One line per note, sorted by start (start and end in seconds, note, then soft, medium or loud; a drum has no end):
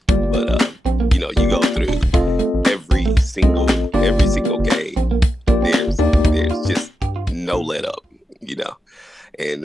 0.09 0.36 G1 loud
0.09 0.18 G3 medium
0.09 0.64 A#3 medium
0.09 0.64 F4 medium
0.09 0.64 G4 medium
0.09 0.64 D5 medium
0.09 kick loud
0.09 closed hi-hat loud
0.23 muted clean electric guitar stroke soft
0.34 0.43 A#3 medium
0.34 closed hi-hat medium
0.48 0.56 A#1 loud
0.60 muted clean electric guitar stroke soft
0.60 snare loud
0.60 clap medium
0.60 closed hi-hat medium
0.85 1.13 A#1 medium
0.85 0.94 C4 medium
0.85 closed hi-hat medium
1.00 1.07 A#3 medium
1.11 muted clean electric guitar stroke soft
1.11 kick loud
1.11 closed hi-hat medium
1.36 1.55 G1 medium
1.36 1.79 A#3 medium
1.36 1.46 A#3 medium
1.36 1.79 F4 medium
1.36 1.79 G4 medium
1.36 1.79 D5 medium
1.36 kick medium
1.36 closed hi-hat medium
1.52 1.58 C4 medium
1.63 snare loud
1.63 clap medium
1.63 closed hi-hat medium
1.77 1.84 A#1 medium
1.88 1.98 D#1 loud
1.88 1.97 D4 medium
1.88 open hi-hat medium
2.02 2.10 E1 medium
2.02 kick medium
2.13 2.41 F1 loud
2.13 2.68 C4 medium
2.13 2.69 F4 medium
2.13 2.23 F4 medium
2.13 2.69 A4 medium
2.13 2.69 D#5 medium
2.13 kick loud
2.13 closed hi-hat loud
2.28 muted clean electric guitar stroke soft
2.39 2.48 A3 medium
2.39 closed hi-hat medium
2.54 2.62 A1 medium
2.65 muted clean electric guitar stroke soft
2.65 snare medium
2.65 clap medium
2.65 closed hi-hat medium
2.91 3.18 A1 medium
2.91 3.00 C4 medium
2.91 kick medium
2.91 closed hi-hat medium
3.06 3.12 A3 medium
3.17 muted clean electric guitar stroke soft
3.17 kick loud
3.17 closed hi-hat medium
3.42 3.69 C2 medium
3.42 3.51 A3 medium
3.42 3.84 C4 medium
3.42 3.85 F4 medium
3.42 3.49 G#4 medium
3.42 3.85 D#5 medium
3.42 kick medium
3.42 closed hi-hat medium
3.49 3.88 A4 medium
3.57 3.63 C4 medium
3.68 3.85 A1 medium
3.68 snare loud
3.68 clap medium
3.68 closed hi-hat medium
3.94 4.39 G1 loud
3.94 4.76 A#3 medium
3.94 4.02 D4 medium
3.94 4.76 F4 medium
3.94 4.77 G4 medium
3.94 4.77 D5 loud
3.94 open hi-hat medium
4.19 4.28 G3 medium
4.19 kick loud
4.19 closed hi-hat loud
4.34 muted clean electric guitar stroke soft
4.45 4.54 A#3 medium
4.45 closed hi-hat medium
4.59 4.67 G1 medium
4.71 muted clean electric guitar stroke soft
4.71 snare loud
4.71 clap medium
4.71 closed hi-hat medium
4.96 5.24 A#1 medium
4.96 5.05 C4 medium
4.96 closed hi-hat medium
5.11 5.18 A#3 medium
5.22 muted clean electric guitar stroke soft
5.22 kick loud
5.22 closed hi-hat medium
5.47 5.65 A#1 medium
5.47 5.90 A#3 medium
5.47 5.56 A#3 medium
5.47 5.90 F4 medium
5.47 5.90 G4 medium
5.47 5.90 D5 medium
5.47 kick medium
5.47 closed hi-hat medium
5.62 5.69 C4 medium
5.74 snare loud
5.74 clap medium
5.74 closed hi-hat medium
5.88 5.95 G1 medium
5.99 6.09 D#2 loud
5.99 6.81 A#3 medium
5.99 6.08 D4 medium
5.99 6.81 D#4 medium
5.99 6.82 G4 medium
5.99 6.82 D5 loud
5.99 open hi-hat medium
6.13 6.21 D2 loud
6.13 kick loud
6.24 6.52 D#2 loud
6.24 6.33 D#4 medium
6.24 kick loud
6.24 closed hi-hat loud
6.39 muted clean electric guitar stroke soft
6.49 6.59 F4 medium
6.49 closed hi-hat medium
6.65 6.72 G2 loud
6.75 muted clean electric guitar stroke soft
6.75 snare loud
6.75 clap medium
6.75 closed hi-hat medium
7.01 7.29 G2 medium
7.01 7.10 G4 medium
7.01 kick medium
7.01 closed hi-hat medium
7.16 7.23 F4 medium
7.27 muted clean electric guitar stroke soft
7.27 kick loud
7.27 closed hi-hat medium
7.52 7.70 A#2 medium
7.52 7.95 A#3 medium
7.52 7.61 D#4 medium
7.52 7.95 D#4 medium
7.52 7.95 G4 medium
7.52 7.95 F5 medium
7.52 kick medium
7.52 closed hi-hat medium
7.67 7.74 D4 medium
7.78 7.96 G2 medium
7.78 snare medium
7.78 clap medium
7.78 closed hi-hat medium
8.04 8.21 D2 loud
8.04 8.13 F4 medium
8.04 kick medium
8.04 open hi-hat medium